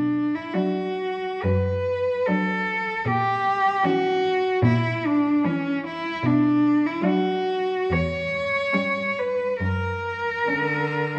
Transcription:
Already playing: B2 D4
0.35 E4
0.53 F#3 D4 F#4
1.42 F#2 B4
2.26 F#3 D4 A4
3.05 A#2 G4
3.83 E3 C#4 F#4
4.62 A#2 E4
5.06 D4
5.44 E3 C#4
5.87 E4
6.23 B2 D4
6.86 E4
7.01 F#3 D4 F#4
7.90 E2 C#5
8.73 G3 C#4
9.18 B4
9.60 F#2 A#4
10.46 D3 C#4
11.15 E3

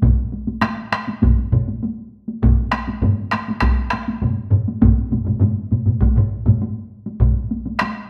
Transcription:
0.02 taiko, taiko low-mid, taiko mid, taiko high
0.32 taiko high
0.47 taiko high
0.61 taiko rim, taiko high
0.92 taiko rim, taiko high
1.07 taiko high
1.22 taiko, taiko low-mid, taiko mid, taiko high
1.52 taiko low-mid, taiko mid, taiko high
1.68 taiko high
1.83 taiko high
2.28 taiko high
2.43 taiko, taiko low-mid, taiko mid, taiko high
2.71 taiko rim, taiko high
2.87 taiko high
3.02 taiko low-mid, taiko mid, taiko high
3.31 taiko rim, taiko high
3.48 taiko high
3.60 taiko rim, taiko, taiko high
3.90 taiko rim, taiko high
4.08 taiko high
4.22 taiko low-mid, taiko mid, taiko high
4.50 taiko low-mid, taiko mid
4.68 taiko high
4.81 taiko, taiko low-mid, taiko mid, taiko high
5.11 taiko low-mid, taiko mid, taiko high
5.26 taiko low-mid, taiko mid, taiko high
5.41 taiko low-mid, taiko mid, taiko high
5.71 taiko low-mid, taiko mid, taiko high
5.86 taiko low-mid, taiko mid, taiko high
6.01 taiko, taiko high
6.16 taiko low-mid, taiko mid
6.46 taiko low-mid, taiko mid, taiko high
6.62 taiko high
7.06 taiko high
7.20 taiko, taiko low-mid, taiko mid, taiko high
7.51 taiko high
7.66 taiko high
7.79 taiko rim, taiko high

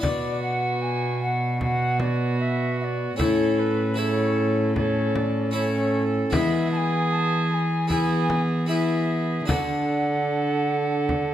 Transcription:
0.00 B2 B3 D4 F#4 D5, frame drum
0.42 F#5
0.81 G#5
1.22 F#5
1.61 B3 F#4 F#5, frame drum
2.00 D5, frame drum
2.39 E5
2.80 D5 E5
3.16 A2 C#4 E4 A4 D5, frame drum
3.23 C#5
3.58 B4
3.94 C#3 C#4 E4 A4 C#5
4.76 C#4 A4 D5, frame drum
4.80 C#5
5.15 D5, frame drum
5.51 C#4 E4 A4 C#5
5.56 C#4 A4
6.30 E3 G#3 B3 E4 E5, frame drum
6.34 B3 G#4
6.71 A5
6.76 G#5
7.11 A5
7.50 G#5 A5
7.88 B3 E4 G#4 G#5, frame drum
8.30 frame drum
8.66 B3 E4 G#4 E5
9.46 D3 D4 F#4 A4 F#5, frame drum
11.09 frame drum

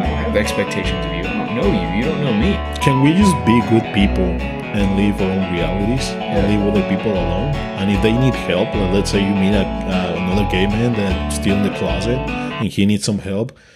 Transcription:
0.03 D2 D3 F#3 A3 B3 F#4 A4 E5
0.17 C#5
0.27 B3 F#4 A4 E5
0.44 D3 F#3 B3 F#4 A4 C#5
0.57 B4
0.67 D3 A3 B3 F#4 A4, muted upright bass stroke
0.83 A1 D3 F#3 A3 B3 F#4 A4
1.07 B3 F#4 A4
1.23 D3 F#3 B3 F#4 A4
1.46 D3 A3 B3 F#4 A4, muted upright bass stroke
1.62 A1 A2 E3 F#3 A3 C#4 A4
1.85 F#3 A3 C#4 A4
2.02 A2 E3 F#3 A3 C#4 A4
2.25 A2 E3 F#3 A3 C#4 A4, muted upright bass stroke
2.41 D2 D3 F#3 A3 B3 F#4 A4
2.65 B3 F#4 A4
2.81 D3 F#3 B3 F#4 A4 B5
2.96 A5
3.04 D3 A3 B3 F#4 A4, muted upright bass stroke
3.20 E2 B2 E3 G#3 B3 C#4 G#4 B5
3.33 F#5
3.44 B3 C#4 G#4 B5
3.60 E2 C#3 E3 G#3 B3 C#4 G#4 F#5
3.73 E5
3.83 E2 B2 B3 C#4 G#4 F#5, muted upright bass stroke
3.98 B1 E2 B2 G#3 B3 C#4 G#4 E5
4.12 C#5
4.22 B3 C#4 G#4 E5
4.39 E2 C#3 E3 G#3 B3 C#4 G#4 C#5
4.53 B4
4.62 E2 B2 B3 C#4 G#4
4.78 A1 A2 E3 F#3 A3 C#4 A4
5.02 F#3 A3 C#4 A4
5.18 A2 E3 F#3 A3 C#4 A4
5.41 A2 E3 F#3 A3 C#4 A4 E5, muted upright bass stroke
5.57 E1 A2 E3 F#3 A3 C#4 A4
5.80 F#3 A3 C#4 A4
5.97 A2 E3 F#3 A3 C#4 A4
6.19 A2 E3 F#3 A3 C#4 A4 F#5, muted upright bass stroke
6.36 A1 A2 E3 F#3 A3 C#4 A4 E5
6.58 F#3 A3 C#4 A4 C#5
6.74 A2 E3 F#3 A3 C#4 A4 C#5
6.97 A2 E3 F#3 A3 C#4 A4 C#5, muted upright bass stroke
7.14 E1 A2 E3 F#3 A3 C#4 A4
7.37 F#3 A3 C#4 A4
7.53 A2 E3 F#3 A3 C#4 A4
7.76 A2 E3 F#3 A3 C#4 A4, muted upright bass stroke
7.93 A1 A2 E3 F#3 A3 C#4 A4
8.15 F#3 A3 C#4 A4 C#5
8.32 A2 E3 F#3 A3 C#4 A4
8.55 A2 E3 F#3 A3 C#4 A4 E5, muted upright bass stroke
8.72 E1 A2 E3 F#3 A3 C#4 A4 C#5
8.95 F#3 A3 C#4 A4 B4
9.12 A2 E3 F#3 A3 C#4 A4
9.35 A2 E3 F#3 A3 C#4 A4, muted upright bass stroke
9.52 A1 A2 E3 F#3 A3 C#4 A4
9.74 F#3 A3 C#4 A4
9.91 A2 E3 F#3 A3 C#4 A4
10.14 A2 E3 F#3 A3 C#4 A4, muted upright bass stroke
10.30 E1 A2 E3 F#3 A3 C#4 A4
10.54 F#3 A3 C#4 A4
10.70 A2 E3 F#3 A3 C#4 A4
10.93 A2 E3 F#3 A3 C#4 A4, muted upright bass stroke
11.10 D2 D3 F#3 A3 B3 F#4 A4
11.32 B3 F#4 A4
11.48 D3 F#3 B3 F#4 A4 E5
11.63 C5
11.71 D3 A3 B3 F#4 A4, muted upright bass stroke
11.87 A1 D3 F#3 A3 B3 F#4 A4 E5
12.01 C5
12.10 B3 F#4 A4
12.27 D3 F#3 B3 D4 F#4 A4
12.50 D3 A3 B3 F#4 A4, muted upright bass stroke

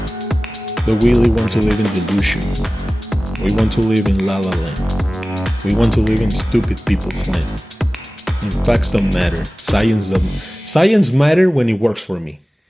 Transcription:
Already playing: A3 G#4 F#5
0.07 open hi-hat, shaker
0.21 closed hi-hat, shaker
0.31 kick, closed hi-hat, shaker
0.44 finger snap, shaker
0.54 open hi-hat, shaker
0.68 open hi-hat, shaker
0.78 kick, clap, closed hi-hat, shaker
0.91 shaker
1.01 F#1, open hi-hat, shaker
1.15 closed hi-hat, shaker
1.24 F#1, kick, closed hi-hat, shaker
1.38 F#2, clap, shaker
1.48 finger snap, open hi-hat, shaker
1.61 F#1, closed hi-hat, shaker
1.71 clap, closed hi-hat, shaker
1.85 snare, shaker
1.95 open hi-hat, shaker
2.09 snare, closed hi-hat, shaker
2.18 F#1 A3 G#4 F#5, kick, closed hi-hat, crash, shaker
2.32 finger snap, shaker
2.42 open hi-hat
2.55 F#1, closed hi-hat, shaker
2.65 kick, clap, closed hi-hat, shaker
2.79 shaker
2.89 kick, open hi-hat
3.02 closed hi-hat, shaker
3.12 F#1, kick, closed hi-hat, shaker
3.26 shaker
3.35 F#1, finger snap, open hi-hat
3.49 G#1, closed hi-hat, shaker
3.59 kick, clap, closed hi-hat, shaker
3.73 shaker
3.82 open hi-hat
3.96 closed hi-hat, shaker
4.06 kick, closed hi-hat, shaker
4.20 finger snap, shaker
4.29 open hi-hat
4.43 open hi-hat, shaker
4.53 kick, clap, closed hi-hat, shaker
4.67 shaker
4.76 F#1, open hi-hat
4.90 closed hi-hat, shaker
4.99 F#2, kick, closed hi-hat, shaker
5.13 shaker
5.23 finger snap, open hi-hat
5.37 closed hi-hat, shaker
5.46 kick, clap, closed hi-hat, shaker
5.60 shaker
5.70 A1, open hi-hat
5.84 closed hi-hat, shaker
5.93 F#1 F#4, kick, closed hi-hat, shaker
6.07 finger snap, shaker
6.17 open hi-hat
6.30 F#1, closed hi-hat, shaker
6.40 kick, clap, closed hi-hat, shaker
6.54 shaker
6.64 kick, open hi-hat
6.77 closed hi-hat, shaker
6.87 F#1, kick, closed hi-hat, shaker
7.01 shaker
7.10 F#1, finger snap, open hi-hat
7.24 G#1, closed hi-hat, shaker
7.34 kick, clap, closed hi-hat, shaker
7.48 shaker
7.57 open hi-hat
7.71 closed hi-hat, shaker
7.81 kick, closed hi-hat, shaker
7.94 finger snap, shaker
8.04 open hi-hat
8.18 open hi-hat, shaker
8.28 kick, clap, closed hi-hat, shaker
8.41 shaker
8.51 F#1, open hi-hat
8.65 closed hi-hat, shaker
8.75 F#1, kick, closed hi-hat, shaker
8.88 shaker
8.98 finger snap, open hi-hat
9.12 closed hi-hat, shaker
9.21 F#1, kick, clap, closed hi-hat, shaker
9.35 shaker
9.45 open hi-hat
9.59 closed hi-hat, shaker
9.68 F#1, kick, snare
10.15 F#1, kick, crash

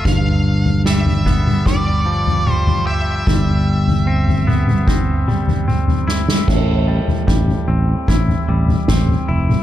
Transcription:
0.05 G1 G2 F5, kick, floor tom
0.66 floor tom
0.86 G3 E5, snare
1.06 floor tom
1.26 B3, kick, mid tom
1.47 mid tom
1.66 G3 D5, kick, floor tom
2.06 F3
2.27 floor tom
2.47 G3, mid tom
2.52 C5
2.67 floor tom
2.87 G4 E5
3.27 G1 G3, kick, floor tom
3.88 floor tom
4.07 C4
4.28 floor tom
4.47 B3, mid tom
4.68 mid tom
4.87 C4, kick, floor tom
5.28 G3, mid tom
5.48 floor tom
5.68 C4, mid tom
5.88 floor tom
6.08 E4, snare
6.29 snare
6.48 A1 A2, kick, floor tom, crash
6.88 G3
7.08 floor tom
7.27 A1 G3, kick
7.48 floor tom
7.68 A1 C4
8.08 A1 E4, kick
8.28 floor tom
8.48 A1 G3
8.68 floor tom
8.88 A1 C4, kick, snare, mid tom
9.09 floor tom
9.28 F1 E4
9.49 mid tom

